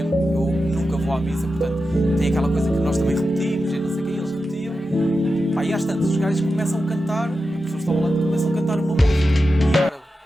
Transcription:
Already playing: E3 G#3 B3 D4 G#4 D5
0.11 C#2 E3 G3 A3 C#4 C#5
0.16 F#4
0.22 G4
1.61 B4
1.91 C#2 E3 G3 A3 C#4
1.95 A4
2.33 A4 F#5
2.57 G4 E5
2.70 E4 C#5
2.96 C#4 A4
3.04 D3 F#3 A3 C#4
3.08 F#4
4.90 D3 F#3 A3 C#4 E4
6.00 E3 G3 A#3 D4
6.04 G4
7.87 E3 G3 A#3 D4
7.91 A#4
8.99 D2 D3 F#3 A3 C#4 A4, kick, closed hi-hat, crash
9.04 F#4
9.21 closed hi-hat
9.36 closed hi-hat
9.58 D3 F#3 A3 C#4, closed hi-hat
9.62 F#4
9.74 C#5, snare, closed hi-hat

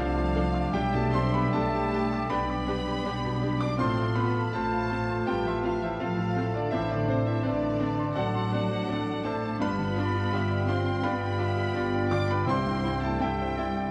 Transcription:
Already playing: C2 C3 F3 D4 E4 C5 D5 E5 F5 A5
0.00 A3 D4 F4 F5
0.16 F4
0.35 D4 A4 F5
0.54 D6
0.73 B1 G3 D4 G4 E5 G5
0.93 B2 A3 A4 A5
1.12 C4 D4 G4 C5 C6
1.16 D4
1.33 B3 G4 B4 B5
1.52 B1 A3 D4 G4 A4 D5 A5
1.75 G4
1.92 D4 G4 G5
2.13 D6
2.28 B1 G3 B3 D4 G4 B4 D5 G5 B5
2.50 D6
2.67 D4 G4 B4 D5
2.87 G4
3.04 B1 D4 G4
3.25 B2
3.41 D4 G4
3.60 B2 D4 D5 D6
3.78 A1 A2 A3 C4 F4 A4 C5 F5 A5 C6
3.99 A3
4.15 B3 C4 F4 B4 B5
4.36 A4
4.53 A1 A3 C4 F4 A4 C5 A5
4.72 F5
4.90 C4 F4 A5
5.10 C6
5.27 A1 G3 C4 F4 G4 B4 G5 A5
5.46 E3 E4 E5 C6
5.63 F3 C4 F4 F5
5.82 E3 E4 C5 E5
6.00 A1 F3 A3 C4 F4 A4 F5
6.18 F4
6.36 A3 C4 E4 F4
6.54 D3 D4 F4 D5
6.71 A1 A2 E3 A3 C4 D4 E4 C5 D5 E5
6.90 D3 A3 D4 D5
7.08 C3 C4 D4 C5
7.25 E3 E4 A4 E5
7.43 A1 D3 A3 C4 D4 B4 C5 D5
7.63 D5
7.79 C4 D4 A5
7.99 C6
8.14 A1 F#3 A3 C4 D4 F#4 A4 F#5 A5
8.34 C6
8.52 C4 D4 F#4 D5
8.71 C5
8.88 A1 C4 D4 A4 D5
9.06 D4
9.23 A3 C4 D4 A4 C5 A5
9.43 D4
9.60 G1 G2 G3 B3 D4 F4 B4 F5 B5
9.79 D3
9.97 D4 F4 D5
10.14 F4
10.32 G1 D4 F4 G4 E5 G5
10.48 D5
10.67 C4 D4 F4 C5 F5 C6
10.85 G5
11.03 G1 G3 B3 D4 F4 B4 D5 F5 B5
11.20 G5
11.38 D4 F4 D5 E5
11.57 G4
11.74 G1 D4 F4 D5
11.93 D4
12.10 D3 D4 F4 D5 D6
12.29 B3 D4 B4 B5
12.46 C2 C3 G3 C4 E4 C5 E5 C6
12.50 C5
12.66 G2
12.83 C4 E4
13.02 A3 E4 A4 A5
13.20 C2 G3 C4 E4 G4 E5 G5
13.41 C5
13.57 C4 E4 D5 E5
13.77 G5

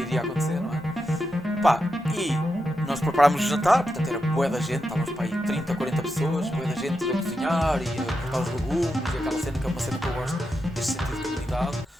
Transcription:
0.11 D#3
0.24 F4, closed hi-hat
0.36 D#3, closed hi-hat
0.48 F3
0.60 A#3, shaker
0.72 D#3, closed hi-hat
0.84 D#3, closed hi-hat
0.96 A#3
1.08 D#3
1.20 F4, closed hi-hat
1.32 F3
1.45 G#3
1.57 G#3, shaker
1.69 D#3, closed hi-hat
1.81 F3, closed hi-hat, shaker
1.93 A#3
2.05 D#3
2.17 F4, closed hi-hat
2.29 D#3, closed hi-hat
2.41 F3, shaker
2.53 A#3, shaker
2.66 D#3, closed hi-hat, shaker
2.78 D#3, closed hi-hat, shaker
2.90 A#3
3.02 D#3
3.14 F4, closed hi-hat
3.26 F3, closed hi-hat, shaker
3.38 G#3
3.50 G#3, shaker
3.62 D#3, closed hi-hat, shaker
3.74 F3, closed hi-hat, shaker
3.87 A#3
3.99 D#3, shaker
4.11 F4, closed hi-hat
4.23 D#3, closed hi-hat
4.35 F3, shaker
4.47 A#3, shaker
4.59 D#3, closed hi-hat
4.71 D#3, closed hi-hat, shaker
4.83 A#3
4.95 D#3, shaker
5.08 F4, closed hi-hat
5.20 F3, closed hi-hat, shaker
5.32 G#3
5.44 G#3, shaker
5.56 D#3, closed hi-hat, shaker
5.68 F3, closed hi-hat, shaker
5.80 A#3
5.92 D#3
6.04 F4, closed hi-hat
6.16 D#3, closed hi-hat
6.28 F3, shaker
6.41 A#3, shaker
6.53 D#3, closed hi-hat
6.65 D#3, closed hi-hat
6.77 A#3
6.89 F3, shaker
7.01 F4, closed hi-hat
7.13 G3, closed hi-hat
7.25 G#3
7.37 C4, shaker
7.49 F3, closed hi-hat
7.61 C3, kick, closed hi-hat, ride, crash, shaker
7.74 F3
7.85 A#2, open hi-hat, ride, shaker
7.97 C4, snare, closed hi-hat, mid tom, shaker
8.09 A#2, kick, cross-stick, snare, clap, closed hi-hat, ride, shaker
8.22 C3, ride, shaker
8.33 F3, open hi-hat, ride, shaker
8.46 A#2, cross-stick, closed hi-hat, ride, shaker
8.58 A#2, kick, closed hi-hat, ride, shaker
8.70 F3, cross-stick, snare, shaker
8.82 A#2, open hi-hat, ride, shaker
8.95 C4, snare, closed hi-hat, mid tom, shaker
9.07 C3, kick, snare, clap, closed hi-hat, ride, shaker
9.19 D#4, cross-stick
9.31 D#4, cross-stick, open hi-hat, ride, shaker
9.43 A#2, kick, closed hi-hat, mid tom, shaker
9.55 C3, kick, closed hi-hat, ride, shaker
9.67 F3, shaker
9.79 A#2, open hi-hat, ride, shaker
9.91 C4, closed hi-hat, mid tom, shaker
10.03 A#2, kick, cross-stick, snare, clap, closed hi-hat, ride, shaker
10.16 C3, shaker
10.27 F3, open hi-hat, ride, shaker
10.40 A#2, cross-stick, snare, closed hi-hat, shaker
10.52 A#2, kick, closed hi-hat, ride, shaker
10.64 F3, mid tom, shaker
10.76 A#2, open hi-hat, ride, shaker
10.88 C4, closed hi-hat, mid tom, shaker
10.99 C3, kick, snare, clap, closed hi-hat, ride, shaker
11.12 D#4, cross-stick, mid tom, ride, shaker
11.24 D#4, cross-stick, open hi-hat, ride, shaker
11.37 A#2, kick, cross-stick, closed hi-hat, ride, shaker
11.49 C3, kick, closed hi-hat, ride, shaker
11.61 F3
11.72 A#2, open hi-hat, ride, shaker

